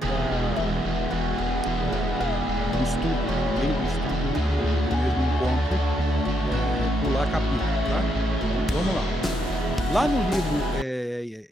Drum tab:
CC |----------------|----------------|----------------|----------------|
HH |----------------|----------------|----------------|----------------|
SD |----------------|----------------|----------------|----------------|
BD |----------------|----------------|----------------|----------------|

CC |x---------------|
HH |----o---o---o---|
SD |----o----o--o---|
BD |o-------o-------|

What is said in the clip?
da, da, da, no estudo, né, no meio do estudo do, do mesmo encontro, é, pular capítulo, tá? Então, vamos lá. Lá no livro é,